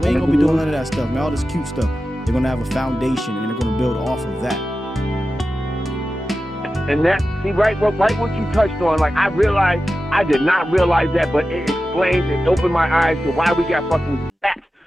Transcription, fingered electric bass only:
\new Staff \with { instrumentName = "Fingered electric bass" } { \clef bass \time 4/4 \key c \lydian \tempo 4 = 67 g,,4 g,,4. g,,4 r8 | c,4. c,8 c,4. fis,,8 | g,,4 g,,4. g,,4 r8 | c,4. c,8 c,4. fis,,8 | }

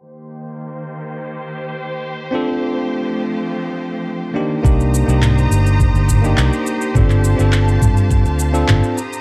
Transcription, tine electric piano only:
\new Staff \with { instrumentName = "Tine electric piano" } { \time 4/4 \key c \dorian \tempo 4 = 104 r1 | <c' d' f' a'>2.~ <c' d' f' a'>8 <bes d' ees' g'>8 | <bes d' ees' g'>8. <bes d' ees' g'>2 <bes d' ees' g'>4~ <bes d' ees' g'>16 | <c' d' f' a'>8. <c' d' f' a'>2 <c' d' f' a'>8. r8 | }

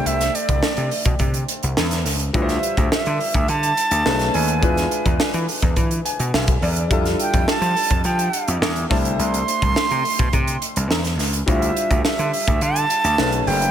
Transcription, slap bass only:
\new Staff \with { instrumentName = "Slap bass" } { \clef bass \time 4/4 \key c \major \tempo 4 = 105 c,8 r16 c,16 r16 c16 r16 b,16 c8 r16 c,16 e,8 des,8 | d,8 r16 d,16 r16 d16 r16 d,16 d8 r16 d,16 b,,8 dis,8 | e,8 r16 e,16 r16 e16 r16 e,16 e8 r16 b,16 b,,8 e,8 | f,8 r16 f,16 r16 f16 r16 f,16 f8 r16 f,16 e,8 c,8 |
c,8 r16 c,16 r16 c16 r16 b,16 c8 r16 c,16 e,8 des,8 | d,8 r16 d,16 r16 d16 r16 d,16 d8 r16 d,16 b,,8 fis,,8 | }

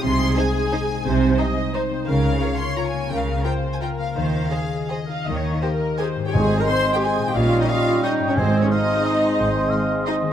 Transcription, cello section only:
\new Staff \with { instrumentName = "Cello section" } { \clef bass \time 3/4 \key aes \major \tempo 4 = 173 c4 r2 | c4 r2 | des4 r2 | des4 r2 |
ees4 r2 | ees4 r2 | aes,4 r2 | bes,4 r2 |
aes,4 r2 | aes,4 r2 | }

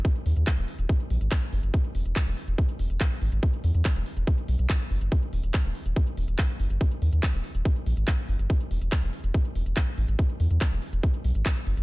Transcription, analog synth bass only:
\new Staff \with { instrumentName = "Analog synth bass" } { \clef bass \time 4/4 \key fes \lydian \tempo 4 = 142 r8 ees,16 ees,16 r16 ees,,16 r16 ees,,16 r8 bes,,16 aes,,16 r8 ges,,16 ges,,16 | r8 e,,16 e,,16 r16 e,,16 r16 e,,16 r8 e,,16 e,,16 r8 aes,,16 aes,,16 | r8 e,16 e,16 r16 e,,16 r16 e,,16 r8 b,,16 b,,16 r8 ges,,16 ges,,16 | r8 ees,,16 ees,,16 r16 ees,,16 r16 ees,,16 r8 ees,,16 ees,,16 r8 ges,,16 ges,,16 |
r8 ees,16 ees,16 r16 ees,,16 r16 ees,,16 r8 bes,,16 aes,,16 r8 ges,,16 ges,,16 | r8 e,,16 e,,16 r16 e,,16 r16 e,,16 r8 e,,16 e,,16 r8 aes,,16 aes,,16 | r8 e,16 e,16 r16 e,,16 r16 e,,16 r8 b,,16 aes,,16 r8 ges,,16 ges,,16 | }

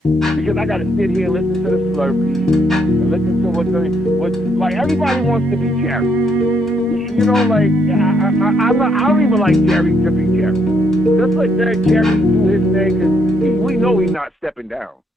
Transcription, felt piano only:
\new Staff \with { instrumentName = "Felt piano" } { \time 6/8 \key ees \minor \tempo 4. = 51 ees,8 bes,8 bes8 ges'8 bes'8 bes8 | ees,8 bes,8 bes8 ges'8 bes'8 bes8 | ges,8 des8 bes8 ges'8 bes'8 bes8 | aes,8 ees8 aes8 ees'8 ces''8 aes8 |
ees,8 bes,8 ges8 ees'8 bes'8 ges8 | ees,8 bes,8 ges8 ees'8 bes'8 ges8 | }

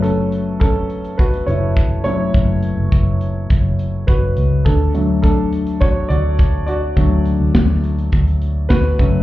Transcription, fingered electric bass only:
\new Staff \with { instrumentName = "Fingered electric bass" } { \clef bass \time 4/4 \key d \major \tempo 4 = 104 fis,,2~ fis,,8 fis,,4. | fis,,8. fis,,16 fis,,4 fis,,4 fis,,8 cis,8 | d,2~ d,8 d,4. | d,8. d,16 d,4 d,4 d,8 fis,,8 | }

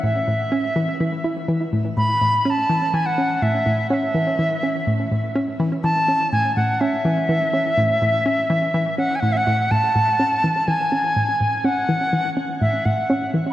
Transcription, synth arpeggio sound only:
\new Staff \with { instrumentName = "Synth arpeggio sound" } { \clef bass \time 4/4 \key a \major \tempo 4 = 124 a,8 a,8 cis'8 e8 e8 e'8 e8 a,8 | a,8 a,8 cis'8 e8 e8 cis'8 a,8 a,8 | cis'8 e8 e8 cis'8 a,8 a,8 cis'8 e8 | e8 cis'8 a,8 a,8 cis'8 e8 e8 cis'8 |
a,8 a,8 cis'8 e8 e8 cis'8 a,8 a,8 | a,8 a,8 cis'8 e8 e8 cis'8 a,8 a,8 | cis'8 e8 e8 cis'8 a,8 a,8 cis'8 e8 | }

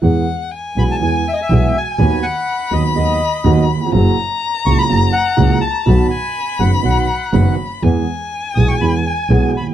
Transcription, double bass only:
\new Staff \with { instrumentName = "Double bass" } { \clef bass \time 4/4 \key e \major \tempo 4 = 123 e,8 r4 b,,8 e,8 r8 b,,8 r8 | dis,8 r4 dis,8 dis,8 r8 dis,8 r8 | fis,,8 r4 cis,8 fis,,8 r8 cis,8 r8 | b,,8 r4 fis,,8 b,,8 r8 fis,,8 r8 |
e,8 r4 b,,8 e,8 r8 b,,8 r8 | }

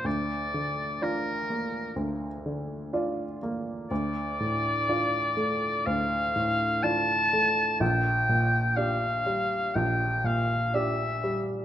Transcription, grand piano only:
\new Staff \with { instrumentName = "Grand piano" } { \time 4/4 \key c \dorian \tempo 4 = 62 d,8 d8 <d' f'>8 bes8 d,8 d8 <d' f'>8 bes8 | \key d \minor d,8 a,8 <d' f'>8 a8 d,8 a,8 <d' f'>8 a8 | bes,,8 bes,8 <d' g'>8 g8 bes,,8 bes,8 <d' g'>8 g8 | }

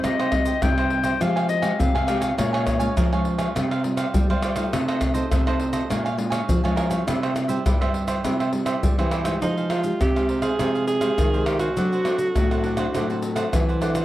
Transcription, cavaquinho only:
\new Staff \with { instrumentName = "Cavaquinho" } { \time 4/4 \key f \minor \tempo 4 = 102 <ees' g' c'' ees''>16 <g' c'' ees''>16 r16 <g' c'' ees''>16 <ees' g' c'' ees''>16 <g' c'' ees''>8 <g' c'' ees''>16 <g' aes' f'' aes''>16 <g' f'' aes''>16 r16 <g' f'' aes''>8 <g' f'' aes''>16 <g' aes' f'' aes''>16 <g' f'' aes''>16 | <bes' des'' f'' aes''>16 <des'' f'' aes''>16 r16 <des'' f'' aes''>16 <bes' des'' f'' aes''>16 <des'' f'' aes''>8 <des'' f'' aes''>16 <f' g' c'' f''>16 <g' c'' f''>16 r16 <g' c'' f''>8 <g' c'' f''>16 <f' g' c'' f''>16 <g' c'' f''>16 | <f' a' c'' ees''>16 <a' c'' ees''>16 r16 <a' c'' ees''>16 <f' a' c'' ees''>16 <a' c'' ees''>8 <a' c'' ees''>16 <bes' des'' f'' aes''>16 <des'' f'' aes''>16 r16 <des'' f'' aes''>8 <des'' f'' aes''>16 <bes' des'' f'' aes''>16 <des'' f'' aes''>16 | <e' g' c'' e''>16 <g' c'' e''>16 r16 <g' c'' e''>16 <e' g' c'' e''>16 <g' c'' e''>8 <g' c'' e''>16 <e' g' c'' e''>16 <g' c'' e''>16 r16 <g' c'' e''>8 <g' c'' e''>16 <e' g' c'' e''>16 <g' c'' e''>16 |
<ees' aes' c'' f''>16 <aes' c'' f''>16 <ees' aes' c'' f''>16 r8 <aes' c'' f''>16 <ees' aes' c'' f''>16 <aes' c'' f''>16 <ees' aes' c'' f''>16 <aes' c'' f''>16 r16 <aes' c'' f''>8 <aes' c'' f''>16 <ees' aes' c'' f''>16 <aes' c'' f''>16 | <d' c'' d'' fis''>16 <c'' d'' fis''>16 <d' c'' d'' fis''>16 r8 <c'' d'' fis''>16 <d' c'' d'' fis''>16 <c'' d'' fis''>16 <d' c'' d'' fis''>16 <c'' d'' fis''>16 r16 <c'' d'' fis''>8 <c'' d'' fis''>16 <d' c'' d'' fis''>16 <c'' d'' fis''>16 | }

